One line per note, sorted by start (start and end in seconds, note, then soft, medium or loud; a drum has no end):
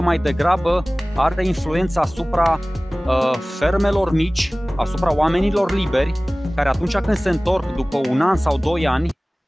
0.00 0.64 C#2 medium
0.10 0.55 G#3 medium
0.27 open hi-hat medium
0.27 low conga medium
0.27 shaker medium
0.40 kick loud
0.40 open hi-hat soft
0.40 shaker medium
0.56 0.68 F3 medium
0.56 shaker soft
0.69 0.82 G#1 medium
0.69 0.85 C#4 medium
0.86 1.59 G#1 medium
0.86 0.97 C4 medium
0.86 open hi-hat medium
0.86 shaker medium
0.99 1.56 G#3 medium
0.99 finger snap medium
0.99 open hi-hat soft
0.99 shaker medium
1.16 frame drum medium
1.16 shaker soft
1.45 open hi-hat soft
1.45 shaker medium
1.57 1.97 F#1 medium
1.57 1.73 C#4 medium
1.57 kick loud
1.57 open hi-hat soft
1.57 shaker medium
1.74 low conga medium
1.74 shaker soft
2.03 kick loud
2.03 open hi-hat soft
2.03 frame drum medium
2.03 shaker medium
2.16 3.00 F#1 medium
2.16 2.32 A#3 medium
2.16 open hi-hat soft
2.16 shaker medium
2.34 frame drum medium
2.34 shaker soft
2.46 2.90 F#3 medium
2.46 finger snap medium
2.46 kick medium
2.63 open hi-hat medium
2.63 shaker medium
2.75 kick loud
2.75 open hi-hat soft
2.75 shaker medium
2.91 3.04 F3 medium
2.91 frame drum medium
2.91 shaker soft
3.04 3.17 C#2 medium
3.04 3.20 C#4 medium
3.21 3.33 A#3 medium
3.21 open hi-hat soft
3.21 shaker medium
3.34 3.92 F#3 medium
3.34 finger snap medium
3.34 open hi-hat soft
3.34 shaker medium
3.51 shaker soft
3.63 4.47 A#1 loud
3.80 open hi-hat medium
3.80 shaker medium
3.93 4.09 C#4 medium
3.93 kick loud
3.93 open hi-hat soft
3.93 shaker medium
4.09 low conga medium
4.09 shaker soft
4.38 kick loud
4.38 open hi-hat medium
4.38 frame drum medium
4.38 shaker medium
4.51 5.35 F#1 loud
4.51 4.67 A#3 medium
4.51 open hi-hat soft
4.51 shaker medium
4.68 frame drum medium
4.68 shaker soft
4.81 5.25 F#3 medium
4.98 open hi-hat medium
4.98 low conga medium
4.98 shaker medium
5.10 kick loud
5.10 open hi-hat soft
5.10 shaker medium
5.27 5.39 F3 medium
5.27 shaker soft
5.40 5.52 F#1 medium
5.40 5.56 C#4 medium
5.56 5.68 A#3 medium
5.56 open hi-hat medium
5.56 shaker medium
5.69 5.92 A#1 medium
5.69 6.27 F#3 medium
5.69 finger snap medium
5.69 open hi-hat soft
5.69 shaker medium
5.86 frame drum medium
5.86 shaker soft
5.99 6.82 A#1 medium
6.15 open hi-hat soft
6.15 shaker medium
6.28 6.44 C#4 medium
6.28 kick loud
6.28 open hi-hat soft
6.28 shaker medium
6.45 low conga medium
6.45 shaker soft
6.74 kick loud
6.74 open hi-hat medium
6.74 frame drum medium
6.74 shaker medium
6.87 7.70 A#1 loud
6.87 7.03 A#3 medium
6.87 open hi-hat soft
6.87 shaker medium
7.04 frame drum medium
7.04 shaker soft
7.16 7.61 G#3 medium
7.16 finger snap medium
7.16 kick medium
7.33 open hi-hat medium
7.33 shaker medium
7.46 kick medium
7.46 open hi-hat soft
7.46 shaker medium
7.62 7.74 F3 medium
7.62 frame drum medium
7.62 shaker soft
7.75 7.88 F1 medium
7.75 7.91 C#4 medium
7.92 8.03 A#3 medium
7.92 open hi-hat medium
7.92 shaker medium
8.05 8.62 G#3 medium
8.05 finger snap medium
8.05 open hi-hat soft
8.05 shaker medium
8.22 shaker soft
8.34 9.11 C#2 loud
8.51 open hi-hat medium
8.51 shaker medium
8.63 8.79 C#4 medium
8.63 kick loud
8.63 open hi-hat soft
8.63 shaker medium
8.80 low conga medium
8.80 shaker soft